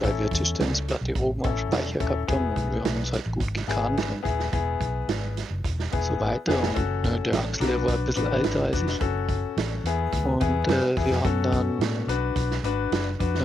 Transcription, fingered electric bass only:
\new Staff \with { instrumentName = "Fingered electric bass" } { \clef bass \time 4/4 \key e \mixolydian \tempo 4 = 107 a,,8 e,8 cis,8. b,,16 a,,8 a,,8 e,,8 dis,,8 | e,,8 b,,8 b,,8. a,,16 gis,,8 gis,,4 dis,,8 | e,,8 b,,8 gis,,8. fis,,16 e,,8 e,,8 gis,,16 r16 f,,8 | fis,,4 a,,8 b,,8 b,,8 a,,8 gis,,8 f,,8 |
fis,,4 a,,8 e,8 d,8 e,8 fis,16 r16 e,16 f,16 | fis,4 a,8 b,,8 b,,8 gis,,8 fis,,8 f,8 | }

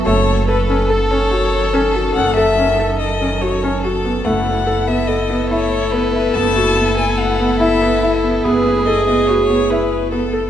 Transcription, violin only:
\new Staff \with { instrumentName = "Violin" } { \time 5/4 \key a \lydian \tempo 4 = 143 cis''4 b'8 b'8 a'8 cis''4. a'4 | fis''8 e''4. dis''4 cis''4 a'4 | fis''4. e''8 dis''4 cis''4 b'8 b'8 | a''4. gis''8 fis''4 e''4. r8 |
b'4 dis''8 dis''8 \tuplet 3/2 { cis''16 b'16 cis''4 } b'4 a'4 | }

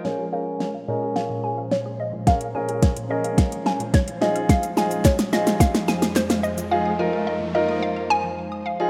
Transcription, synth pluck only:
\new Staff \with { instrumentName = "Synth pluck" } { \time 4/4 \key bes \minor \tempo 4 = 108 des''8 f''8 des''8 ees''8 f''8 aes''8 des''8 ees''8 | f''8 aes''8 des''8 ees''8 f''8 aes''8 des''8 ees''8 | f''8 aes''8 des''8 ees''8 f''8 aes''8 c''8 ees''8 | f''8 aes''8 ees''8 ees''8 f''8 aes''4 f''8 | }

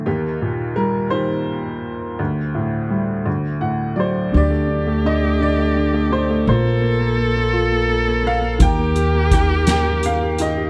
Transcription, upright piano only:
<<
  \new Staff \with { instrumentName = "Upright piano" } { \time 6/8 \key d \phrygian \tempo 4. = 56 << { g'4 bes'8 c''4.~ | c''2 fis''8 <c'' d''>8 | d''4 ees''8 d''4 c''8 | c''4. r4 f''8 |
g''4 g''8 g''8 f''8 ees''8 | } \\ { bes4. g'4.~ | g'4. r4. | g'4. r4. | f'4. r4. |
bes'4. r4. | } >> }
  \new Staff \with { instrumentName = "Upright piano" } { \time 6/8 \key d \phrygian ees,8 bes,8 g8 ees4. | d,8 a,8 g8 d,8 a,8 fis8 | d16 a16 d16 a16 d16 a16 d16 a16 d16 a16 d16 a16 | bes16 bes16 bes16 bes16 bes16 bes16 f'16 bes16 bes16 bes16 bes16 bes16 |
ees16 bes16 g'16 bes16 ees16 g'16 bes16 g'16 bes16 g'16 ees16 g'16 | }
>>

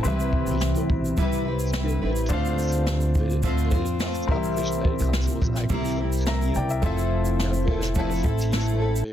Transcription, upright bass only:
\new Staff \with { instrumentName = "Upright bass" } { \clef bass \time 4/4 \key c \major \tempo 4 = 106 c,8. c,8 r16 b,,8 c,4. a,,8 | d,2~ d,8 f,4 c,8~ | c,8 r16 c,8 r16 bes,,8 c,4. c,8 | f,,2~ f,,8 a,,4. | }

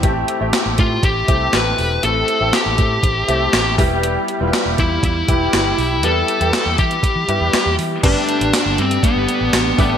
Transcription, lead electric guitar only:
\new Staff \with { instrumentName = "Lead electric guitar" } { \time 4/4 \key e \phrygian \tempo 4 = 120 r4. f'8 g'4 b'4 | a'4 g'2~ g'8 r8 | r4. e'8 e'2 | a'4. g'2 r8 |
d'4 d'8 c'8 b4 b8 b8 | }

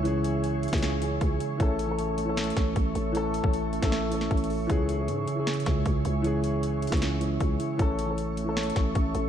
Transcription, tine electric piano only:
\new Staff \with { instrumentName = "Tine electric piano" } { \time 4/4 \key cis \minor \tempo 4 = 155 <cis gis e'>4. cis8 cis8 gis4 e'8 | a4. a8 a8 cis'4 a'8 | a4. a8 a8 cis'4 a'8 | cis4. cis8 cis8 gis4 e'8 |
cis4. cis8 cis8 gis4 e'8 | a4. a8 a8 cis'4 a'8 | }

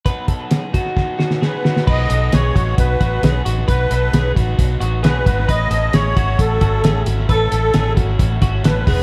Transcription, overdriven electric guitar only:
\new Staff \with { instrumentName = "Overdriven electric guitar" } { \time 4/4 \key b \mixolydian \tempo 4 = 133 <b, fis b dis'>4. <fis b dis'>8 <b, fis b dis'>4 <b, fis b dis'>8 <b, fis b dis'>8 | <b, fis b dis'>8 <fis b dis'>8 <b, fis b dis'>8 <fis b dis'>8 <b, fis b dis'>8 <fis b dis'>8 <b, fis b dis'>8 <fis b dis'>8 | <b, fis b dis'>8 <fis b dis'>8 <b, fis b dis'>8 <fis b dis'>8 <b, fis b dis'>8 <fis b dis'>8 <b, fis b dis'>8 <fis b dis'>8 | <a, fis cis' e'>8 <fis cis' e'>8 <a, fis cis' e'>8 <fis cis' e'>8 <a, fis cis' e'>8 <fis cis' e'>8 <a, fis cis' e'>8 <fis cis' e'>8 |
<a, fis cis' e'>8 <fis cis' e'>8 <a, fis cis' e'>8 <fis cis' e'>8 <a, fis cis' e'>8 <fis cis' e'>8 <a, fis cis' e'>8 <gis b dis'>8 | }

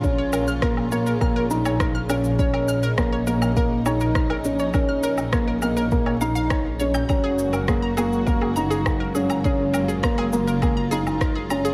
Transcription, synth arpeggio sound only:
\new Staff \with { instrumentName = "Synth arpeggio sound" } { \time 4/4 \key bes \minor \tempo 4 = 102 r16 des''16 bes'16 f'''16 bes'16 r16 des''16 bes'16 f'''16 bes'16 r16 des''16 bes'16 f'''16 bes'16 r16 | des''16 bes'16 f'''16 bes'16 r16 des''16 bes'16 f'''16 bes'16 r16 des''16 bes'16 f'''16 bes'16 r16 des''16 | bes'16 f'''16 bes'16 r16 des''16 bes'16 f'''16 bes'16 r16 des''16 f''16 f''16 des''16 r16 des''16 g'''16 | bes''16 aes'16 r16 bes'16 aes'16 bes''16 aes'16 r16 bes'16 aes'16 bes''16 aes'16 r16 bes'16 aes'16 bes''16 |
aes'16 r16 bes'16 aes'16 bes''16 aes'16 r16 bes'16 aes'16 bes''16 aes'16 r16 bes'16 aes'16 bes''16 aes'16 | }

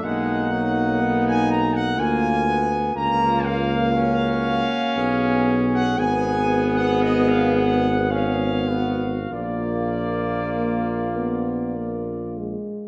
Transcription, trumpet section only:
\new Staff \with { instrumentName = "Trumpet section" } { \time 3/4 \key bes \phrygian \tempo 4 = 58 fis''4~ fis''16 aes''16 ais''16 fis''16 aes''4 | bes''8 f''2~ f''16 ges''16 | aes''8. ges''16 ees''16 f''16 ges''8 f''4 | d''2~ d''8 r8 | }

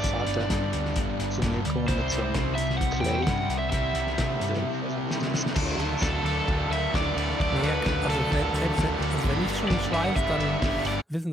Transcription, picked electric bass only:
\new Staff \with { instrumentName = "Picked electric bass" } { \clef bass \time 4/4 \key d \mixolydian \tempo 4 = 130 g,,8 g,,8 g,8 d,8 g,,8 g,,8 g,,8 d,8 | c,8 c,8 c,8 c,8 c,8 e,8 g,8 c,8 | c,8 c,8 c8 g,8 r2 | d,8 d,8 d,8 d,8 d,8 d,8 d,8 d,8 |
d,8 d,8 d,8 d,8 d,8 d,8 d,8 d,8 | g,,8 g,,8 g,,8 g,,8 g,,8 g,,8 g,,8 g,,8 | }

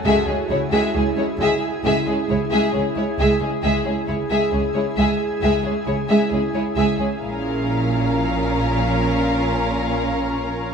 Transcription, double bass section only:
\new Staff \with { instrumentName = "Double bass section" } { \clef bass \time 4/4 \key des \mixolydian \tempo 4 = 67 des,16 r16 des,16 r16 des,16 r16 des,16 r16 des,16 r16 des,16 r16 des,16 r16 des,16 r16 | des,16 r16 des,16 r16 des,16 r16 des,16 r16 des,16 r16 des,16 r16 des,16 r16 des,16 r16 | bes,,1 | }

